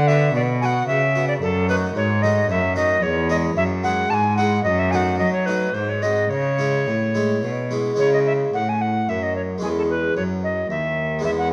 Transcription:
Already playing: D3
0.07 B3 F#4 E5
0.35 B2 D5
0.61 B3 F#4 G#5
0.65 F#5
0.87 C#3 E5
1.15 B3 F#4
1.27 D5
1.41 F#2 A4
1.69 A3 D#4 F#4 B4
1.95 G#2 C#5
2.22 A3 D#4 F#4 D#5
2.49 F#2 E5
2.76 A3 D#4 F#4 D#5
3.02 E2 C#5
3.29 G#3 E4 G#4 D#5
3.56 F#2 E5
3.83 G#3 E4 G#4 F#5
4.10 G#2 G#5 A5
4.37 G#3 E4 G#4 F#5
4.63 F#2 D#5
4.79 E5
4.90 A3 D#4 F#4 G#5
4.95 F#5
5.17 F#3 D#5
5.32 C#5
5.45 A3 D#4 F#4 B4
5.73 G#2 C5
5.88 C#5
6.02 G#3 C4 F#4 D#5
6.29 C#3 C#5
6.59 G#3 C#4 E4
6.87 A2
7.15 G#3 C#4 E4
7.43 B2
7.71 G#3 C#4 E4
7.94 G#3 C#4 E4
7.98 C#3 C#5
8.13 D#5
8.26 E5
8.54 A2 F#5
8.68 G#5
8.81 F#5
9.09 F#2 E5
9.22 D#5
9.35 C#5
9.58 G#3 C#4 E4 G#4
9.63 E2
9.77 A4
9.89 B4
10.16 F#2 C#5
10.43 D#5
10.70 D#2 E5
11.19 G#3 B3 E4
11.23 E2 E5
11.38 F#5

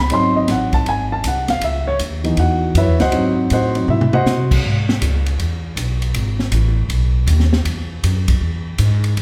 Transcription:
0.00 B5
0.10 G#1 F#3 C4 D#4 C6, ride
0.36 D#5
0.48 A1 F#5, snare, hi-hat pedal, ride
0.73 A5, kick, ride
0.86 G#1 G#5, ride
1.12 A5
1.24 C2 F#5, hi-hat pedal, ride
1.48 F5, snare, ride
1.61 C#2 E5, ride
1.88 C#5
1.99 D#2, hi-hat pedal, ride
2.24 E3 B3 D#4, ride
2.37 E2 F#4 F#5, ride
2.75 F#2 E4 B4 C#5 E5, hi-hat pedal, ride
2.88 E2
3.00 C#2 F#4 C5 D#5 F#5, snare, ride
3.12 G#2 F#3 C4 D#4, ride
3.50 A2 F#4 C5 D#5 F#5, hi-hat pedal, ride
3.75 F#3 C4 D#4, ride
3.88 G#2 E4 E5, mid tom
4.01 mid tom
4.13 F#4 C5 D#5 F#5, mid tom
4.26 C3, snare, hi-hat pedal
4.51 kick, crash
4.64 G#2
4.89 snare
5.02 C#2, hi-hat pedal, ride
5.26 ride
5.38 E2, ride
5.76 B1, hi-hat pedal, ride
6.02 ride
6.14 G#1, ride
6.39 snare
6.51 A1, hi-hat pedal, ride
6.89 B1, ride
7.27 D#2, hi-hat pedal, ride
7.40 snare
7.53 snare
7.65 E2, ride
8.04 F#2, hi-hat pedal, ride
8.28 kick, ride
8.41 E2
8.78 G#2, hi-hat pedal, ride
9.04 ride
9.17 C#3, ride

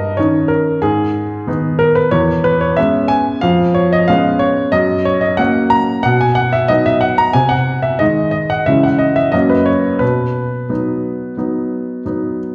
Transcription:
Already playing: G2 A#4 D#5
0.17 D#3 C#4 D#4 C#5
0.48 A#4
0.82 G#2 G#4
1.47 D#3 B3 D#4
1.79 A#4
1.95 B4
2.11 E2 C#5
2.44 B4
2.61 C#5
2.77 G#3 B3 C#4 E5
3.08 G#5
3.41 F2 F5
3.74 C#5
3.93 D#5
4.08 G#3 B3 C#4 F5
4.39 C#5
4.72 F#2 D#5
5.05 C#5
5.21 D#5
5.37 F#3 A#3 C#4 F#5
5.70 A#5
6.03 B2 F#5
6.21 G#5
6.35 F#5
6.53 E5
6.68 F#3 B3 D#4 D#5
6.86 E5
7.01 F#5
7.18 A#5
7.33 C3 G#5
7.49 F#5
7.82 E5
7.99 D#3 G#3 D#4 D#5
8.31 D#5
8.50 F#5
8.66 C#3 E3 G#3 C#4 E5
8.83 F#5
8.99 D#5
9.16 E5
9.32 F#2 F#3 A#3 C#4 D#5
9.50 B4
9.66 C#5
9.99 B2 B4
10.69 F#3 B3 D#4
11.37 F#3 B3 D#4
12.05 F#3 B3 D#4

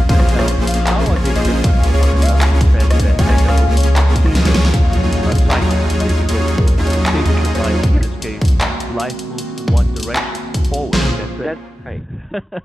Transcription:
Already playing: C#3 G#3 A#3 F4 C5
0.09 A#1 A#3 C#4 F4 G#4 C5 F5, kick, closed hi-hat
0.20 cross-stick
0.29 closed hi-hat
0.39 A#1 A#3 C#4 F4 G#4 C5 C#5, cross-stick
0.48 closed hi-hat
0.58 A#1 A#3 C#4 F4 G#4 C5
0.67 F5, closed hi-hat, open hi-hat
0.74 closed hi-hat
0.87 clap, closed hi-hat
1.06 A#1 A#3 C#4 F4 G#4 C#5, kick, closed hi-hat
1.16 cross-stick
1.25 closed hi-hat
1.36 A#1 A#3 C#4 F4 G#4 C5 D#5, closed hi-hat
1.45 A#1 A#3 C#4 F4 G#4 C5, closed hi-hat
1.64 C#2 F3 G#3 A#3 C#4 F4 G#4 C#5 F5, kick, closed hi-hat
1.83 closed hi-hat
1.93 C#2 A#3 C#4 F4 G#4 C#5
2.03 closed hi-hat
2.13 C#2 A#3 C#4 F4 G#4 C#5
2.22 F5, closed hi-hat, open hi-hat
2.29 closed hi-hat
2.41 clap, closed hi-hat
2.52 C#2 A#3 C#4 F4 G#4 C#5
2.61 kick, closed hi-hat
2.80 closed hi-hat
2.90 D#5, cross-stick, closed hi-hat
2.99 C#2 A#3 C#4 F4 G#4 C#5, kick, closed hi-hat
3.19 C#2 A#3 C#4 F4 G#4 C#5 G#5, kick, closed hi-hat
3.29 cross-stick
3.38 closed hi-hat
3.48 C#2 A#3 C#4 F4 G#4 C#5 F5, cross-stick
3.58 closed hi-hat
3.68 C#2 A#3 C#4 F4 G#4 C#5
3.77 C#5, closed hi-hat, open hi-hat
3.83 closed hi-hat
3.96 clap, closed hi-hat
4.16 C#2 A#3 C#4 F4 G#4 D#5, kick, closed hi-hat
4.26 cross-stick
4.35 snare, closed hi-hat
4.45 C#2 A#3 C#4 F4 G#4 C#5, snare, closed hi-hat
4.54 C#2 A#3 C#4 F4 G#4 C#5, snare, closed hi-hat
4.65 snare
4.74 D#2 D#3 F#3 G#3 C#4 D#4 F4 G#4 C#5 F5, kick, closed hi-hat, impact
4.93 closed hi-hat
5.03 D#2 F#3 D#4 F4 G#4 C#5
5.13 closed hi-hat
5.23 D#2 F#3 D#4 F4 G#4 C#5
5.32 F5, kick, closed hi-hat
5.35 closed hi-hat
5.38 closed hi-hat
5.51 clap, closed hi-hat
5.61 D#2 F#3 D#4 F4 G#4 C#5
5.71 closed hi-hat
5.90 closed hi-hat
6.00 D#5, closed hi-hat
6.09 D#2 F#3 D#4 F4 G#4 C#5, closed hi-hat
6.29 D#2 F#3 D#4 F4 G#4 C#5, closed hi-hat
6.48 closed hi-hat
6.58 D#2 F#3 D#4 F4 G#4 A#4 C#5, kick
6.68 closed hi-hat
6.77 D#2 F#3 D#4 F4 G#4 C#5
6.87 C#5, closed hi-hat
6.90 closed hi-hat
6.93 closed hi-hat
7.06 clap, closed hi-hat
7.25 D#2 F#3 D#4 F4 G#4 D#5, closed hi-hat
7.45 closed hi-hat
7.55 D#2 F#3 D#4 F4 G#4 C5 C#5, closed hi-hat
7.64 D#2 F#3 D#4 F4 G#4 C#5, closed hi-hat
7.83 A#3 C4 F#4, kick, closed hi-hat
8.03 closed hi-hat
8.22 closed hi-hat
8.41 kick, closed hi-hat
8.45 closed hi-hat
8.48 closed hi-hat
8.61 clap, closed hi-hat
8.80 closed hi-hat
9.00 closed hi-hat
9.10 closed hi-hat
9.19 closed hi-hat
9.38 closed hi-hat
9.58 closed hi-hat
9.68 kick
9.77 closed hi-hat
9.96 closed hi-hat
10.00 closed hi-hat
10.03 closed hi-hat
10.16 clap, closed hi-hat
10.35 closed hi-hat
10.54 kick, closed hi-hat
10.65 closed hi-hat
10.74 closed hi-hat
10.93 A#1 C#3 G#3 A#3 C4 C#4 F4 G#4 C5, snare, floor tom, open hi-hat

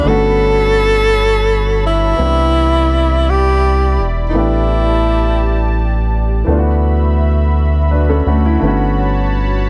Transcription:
Already playing: F#4 B5
0.02 G1 D3 A3 B3 C#5 A5
0.08 C#4 F#4 A4
1.86 E4
2.17 C2 E3 B3 C4 E4 D5
2.23 D4 G4
3.30 G4
3.98 E1
4.29 E3 D#4
4.33 A1 A3 B3 G4 A5
4.37 D4 E4 G4
6.44 D2 E3 A3 B3 F#4 E5 B5
6.51 D4 F4
6.59 F#4
7.91 D4 B4
8.09 C#4 A4
8.27 D2 A3 F#4
8.45 E4
8.60 G1 D3 A3 C#5 A5
8.64 B3 C#4 F#4

